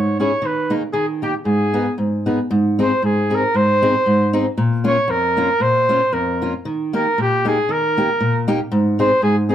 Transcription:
0.00 0.31 G#2 medium
0.00 0.19 C#5 medium
0.19 0.31 C#4 medium
0.19 0.31 E4 soft
0.19 0.31 G#4 medium
0.19 0.48 C#5 medium
0.42 0.81 D#3 medium
0.46 0.73 B4 medium
0.70 0.81 A#3 medium
0.70 0.82 D#4 medium
0.70 0.81 G#4 medium
0.93 1.33 D#3 medium
0.93 1.06 G#4 medium
1.22 1.33 A#3 medium
1.22 1.33 D#4 medium
1.22 1.33 G4 medium
1.45 1.86 G#2 medium
1.45 1.95 G#4 medium
1.74 1.85 B3 medium
1.74 1.85 D#4 medium
1.74 1.85 G#4 medium
1.98 2.39 G#2 medium
2.26 2.38 B3 medium
2.26 2.38 D#4 medium
2.26 2.38 G#4 medium
2.51 2.91 G#2 medium
2.79 2.90 C4 medium
2.79 2.91 D#4 medium
2.79 2.91 G#4 medium
2.79 3.04 C5 loud
3.02 3.43 G#2 medium
3.02 3.36 G#4 medium
3.30 3.42 C4 medium
3.30 3.42 D#4 medium
3.30 3.42 G#4 medium
3.35 3.57 A#4 medium
3.54 3.94 G#2 medium
3.54 4.35 C5 loud
3.82 3.93 C4 medium
3.82 3.94 D#4 medium
3.82 3.94 G#4 medium
4.06 4.46 G#2 medium
4.33 4.45 C4 medium
4.33 4.45 D#4 medium
4.33 4.45 G#4 medium
4.58 4.97 A#2 medium
4.84 4.96 A#3 medium
4.84 4.96 C#4 medium
4.84 4.96 F4 medium
4.84 5.12 C#5 loud
5.08 5.48 F2 medium
5.08 5.63 A#4 medium
5.37 5.48 A#3 medium
5.37 5.48 C#4 medium
5.37 5.49 F4 medium
5.60 6.00 A#2 medium
5.60 6.15 C5 loud
5.89 6.00 A#3 medium
5.89 6.00 C#4 medium
5.89 6.00 F4 medium
6.13 6.53 F2 medium
6.13 6.54 A#4 medium
6.42 6.52 A#3 medium
6.42 6.53 C#4 soft
6.42 6.53 F4 medium
6.65 7.06 D#3 medium
6.93 7.05 A#3 medium
6.93 7.05 D#4 soft
6.93 7.05 G4 medium
6.93 7.17 A#4 medium
7.18 7.58 A#2 medium
7.18 7.46 G4 medium
7.45 7.56 A#3 medium
7.45 7.57 D#4 medium
7.45 7.57 G4 medium
7.45 7.73 G#4 medium
7.69 8.08 D#3 medium
7.69 8.49 A#4 medium
7.97 8.08 A#3 medium
7.97 8.08 D#4 medium
7.97 8.08 G4 medium
8.21 8.59 A#2 medium
8.48 8.59 A#3 medium
8.48 8.59 D#4 medium
8.48 8.59 G4 loud
8.72 9.10 G#2 medium
8.99 9.09 C4 medium
8.99 9.10 D#4 medium
8.99 9.10 G#4 medium
8.99 9.21 C5 medium
9.22 9.55 G#2 medium
9.22 9.35 G#4 medium
9.49 9.55 C4 medium
9.49 9.55 D#4 medium
9.49 9.55 G#4 medium

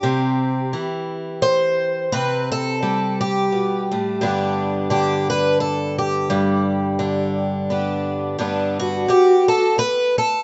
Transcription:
0.00 0.73 C3 medium
0.00 2.11 G4 medium
0.73 2.09 E3 medium
1.42 2.12 C5 loud
2.12 3.52 C3 medium
2.12 2.51 B4 loud
2.52 3.20 A4 medium
2.82 4.22 G3 medium
3.21 4.21 G4 medium
3.52 3.91 B2 medium
3.91 4.22 A2 medium
4.21 6.29 G2 medium
4.21 4.89 D3 soft
4.21 7.70 B3 medium
4.21 7.70 D4 medium
4.21 4.91 G4 soft
4.90 6.98 D3 medium
4.90 5.29 G4 medium
5.30 5.60 B4 medium
5.60 5.98 A4 medium
5.98 7.70 G4 medium
6.30 8.35 G2 medium
6.99 8.38 D3 medium
7.70 8.36 B3 soft
7.70 8.36 D4 soft
7.70 8.37 G4 soft
8.38 9.08 G2 medium
8.38 9.07 D3 soft
8.38 10.44 B3 soft
8.38 8.79 D4 medium
8.80 9.79 F#4 medium
9.08 9.48 G4 medium
9.08 muted twelve-string acoustic guitar stroke medium
9.48 9.78 A4 medium
9.78 10.18 B4 loud
9.78 muted twelve-string acoustic guitar stroke medium
10.18 10.44 A4 medium

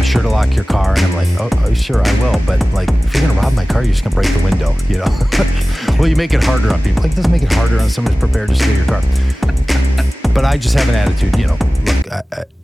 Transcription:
0.00 0.15 C2 medium
0.00 closed hi-hat medium
0.16 kick loud
0.16 closed hi-hat medium
0.30 0.59 C2 medium
0.30 closed hi-hat medium
0.43 closed hi-hat loud
0.57 closed hi-hat medium
0.70 0.99 C2 loud
0.70 kick loud
0.70 closed hi-hat medium
0.84 closed hi-hat medium
0.97 1.37 F2 loud
0.97 snare medium
0.97 clap loud
0.97 closed hi-hat loud
1.12 closed hi-hat soft
1.25 open hi-hat medium
1.39 closed hi-hat medium
1.52 1.82 A#1 loud
1.52 kick loud
1.52 closed hi-hat medium
1.66 closed hi-hat medium
1.79 closed hi-hat medium
1.93 2.33 A#1 medium
1.93 closed hi-hat medium
2.06 snare medium
2.06 clap loud
2.06 closed hi-hat medium
2.21 closed hi-hat medium
2.34 kick medium
2.34 closed hi-hat medium
2.48 2.77 A#1 medium
2.48 closed hi-hat medium
2.61 kick loud
2.61 closed hi-hat medium
2.76 closed hi-hat medium
2.88 3.08 A#1 loud
2.88 kick loud
2.88 closed hi-hat medium
3.02 closed hi-hat medium
3.15 3.55 A#1 loud
3.15 snare medium
3.15 clap loud
3.15 closed hi-hat loud
3.30 closed hi-hat soft
3.43 kick medium
3.43 open hi-hat medium
3.57 closed hi-hat medium
3.70 4.00 F1 loud
3.70 kick medium
3.70 closed hi-hat medium
3.84 closed hi-hat medium
3.97 closed hi-hat medium
4.12 4.51 F1 medium
4.12 closed hi-hat medium
4.24 snare medium
4.24 clap loud
4.24 closed hi-hat medium
4.39 closed hi-hat medium
4.52 kick medium
4.52 closed hi-hat medium
4.66 4.95 F1 medium
4.66 closed hi-hat medium
4.79 closed hi-hat medium
4.94 closed hi-hat medium
5.06 5.26 F1 medium
5.06 kick medium
5.06 closed hi-hat medium
5.21 closed hi-hat medium
5.33 5.73 F1 medium
5.33 snare medium
5.33 clap loud
5.33 closed hi-hat loud
5.48 closed hi-hat medium
5.61 open hi-hat medium
5.75 closed hi-hat medium
5.88 6.18 A#1 loud
5.88 kick medium
5.88 closed hi-hat medium
6.03 closed hi-hat medium
6.15 closed hi-hat medium
6.30 6.69 A#1 medium
6.30 closed hi-hat medium
6.42 snare medium
6.42 clap loud
6.42 closed hi-hat medium
6.57 closed hi-hat medium
6.70 kick medium
6.70 closed hi-hat medium
6.84 7.13 A#1 medium
6.84 closed hi-hat medium
6.97 kick loud
6.97 closed hi-hat loud
7.12 closed hi-hat medium
7.24 7.44 A#1 medium
7.24 kick loud
7.24 closed hi-hat medium
7.39 closed hi-hat medium
7.51 7.91 A#1 loud
7.51 snare medium
7.51 clap loud
7.51 closed hi-hat loud
7.66 closed hi-hat soft
7.79 open hi-hat medium
7.93 closed hi-hat medium
8.06 8.37 C2 loud
8.06 kick loud
8.06 closed hi-hat medium
8.21 closed hi-hat medium
8.34 closed hi-hat medium
8.48 8.88 C2 medium
8.48 closed hi-hat medium
8.61 snare medium
8.61 clap loud
8.61 closed hi-hat medium
8.75 closed hi-hat medium
8.88 kick medium
8.88 closed hi-hat medium
9.03 9.32 C2 medium
9.03 closed hi-hat medium
9.15 closed hi-hat medium
9.30 closed hi-hat medium
9.43 9.62 C2 medium
9.43 kick loud
9.43 closed hi-hat medium
9.57 closed hi-hat medium
9.69 10.10 C2 loud
9.69 snare medium
9.69 clap loud
9.69 closed hi-hat loud
9.85 closed hi-hat medium
9.97 open hi-hat medium
10.12 closed hi-hat medium
10.24 10.55 A#1 medium
10.24 kick medium
10.24 closed hi-hat medium
10.39 closed hi-hat medium
10.52 closed hi-hat medium
10.66 11.06 A#1 medium
10.66 closed hi-hat medium
10.79 snare medium
10.79 clap loud
10.79 closed hi-hat medium
10.93 closed hi-hat medium
11.06 kick medium
11.06 closed hi-hat medium
11.21 11.30 A#1 medium
11.21 closed hi-hat medium
11.33 11.53 C2 loud
11.33 kick loud
11.33 closed hi-hat medium
11.48 closed hi-hat medium
11.61 11.81 C2 medium
11.61 kick loud
11.61 closed hi-hat medium
11.75 closed hi-hat medium
11.87 12.02 C2 loud
11.87 snare medium
11.87 clap loud
11.87 closed hi-hat loud

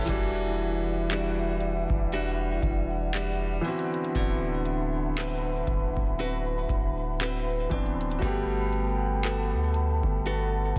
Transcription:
0.00 1.10 G3 medium
0.00 0.20 C#4 medium
0.00 0.36 E4 medium
0.00 1.11 E4 medium
0.00 0.35 A4 medium
0.00 0.10 C#5 medium
0.00 0.10 E5 medium
0.05 1.87 E1 loud
0.05 3.59 E3 medium
0.05 3.64 E3 medium
0.05 3.60 G3 medium
0.05 3.61 E4 medium
0.05 3.61 D5 medium
0.05 3.61 E5 medium
0.05 7.90 F#5 medium
0.05 kick loud
0.05 closed hi-hat medium
0.05 crash loud
0.09 3.61 D4 medium
0.09 3.62 F#4 medium
0.59 closed hi-hat medium
1.10 2.11 G3 medium
1.10 2.12 D4 medium
1.10 2.13 F#4 medium
1.10 clap loud
1.10 closed hi-hat medium
1.60 closed hi-hat medium
1.90 2.60 E1 loud
1.90 kick loud
2.12 3.13 G3 medium
2.12 3.14 D4 medium
2.12 3.15 F#4 medium
2.12 closed hi-hat medium
2.63 3.60 E1 loud
2.63 kick medium
2.63 closed hi-hat medium
3.13 3.76 G3 medium
3.13 5.17 D4 medium
3.13 5.17 F#4 medium
3.13 clap loud
3.13 closed hi-hat medium
3.61 4.15 D3 medium
3.61 7.66 E3 medium
3.61 7.67 B3 medium
3.61 8.18 D4 medium
3.61 7.98 B4 medium
3.61 7.95 E5 medium
3.61 10.79 B5 medium
3.61 closed hi-hat medium
3.66 7.68 C4 medium
3.66 7.69 F#4 medium
3.79 closed hi-hat medium
3.94 closed hi-hat medium
4.04 closed hi-hat medium
4.15 5.64 D1 loud
4.15 8.22 D3 medium
4.15 kick loud
4.15 closed hi-hat medium
4.65 closed hi-hat medium
5.17 6.18 C4 medium
5.17 6.19 F#4 medium
5.17 6.20 B4 medium
5.17 clap loud
5.17 closed hi-hat medium
5.67 5.96 D1 loud
5.67 kick loud
5.67 closed hi-hat medium
5.97 6.66 D1 loud
5.97 kick loud
6.19 7.19 C4 medium
6.19 7.21 F#4 medium
6.19 7.21 B4 medium
6.19 closed hi-hat medium
6.69 7.67 D1 loud
6.69 kick loud
6.69 closed hi-hat medium
7.20 7.70 C4 medium
7.20 9.24 F#4 medium
7.20 9.25 B4 medium
7.20 clap loud
7.20 closed hi-hat medium
7.70 8.20 D1 loud
7.70 8.21 E3 medium
7.70 8.22 B3 medium
7.70 8.34 C4 medium
7.70 8.22 C4 medium
7.70 8.23 D4 medium
7.70 kick loud
7.70 closed hi-hat medium
7.86 closed hi-hat medium
8.01 closed hi-hat medium
8.11 closed hi-hat medium
8.19 9.55 G1 loud
8.19 10.79 G3 loud
8.19 10.79 A3 medium
8.19 10.79 F#4 medium
8.19 10.79 A4 medium
8.19 10.79 F#5 medium
8.19 10.79 A5 medium
8.19 kick loud
8.19 closed hi-hat medium
8.23 10.79 B3 medium
8.23 10.79 G4 medium
8.72 closed hi-hat medium
9.24 10.25 B3 medium
9.24 10.26 F#4 medium
9.24 10.25 A4 medium
9.24 clap loud
9.24 closed hi-hat medium
9.53 10.02 D2 loud
9.74 closed hi-hat medium
10.03 10.73 G1 loud
10.03 kick medium
10.26 10.79 B3 medium
10.26 10.79 F#4 medium
10.26 10.79 A4 medium
10.26 closed hi-hat medium

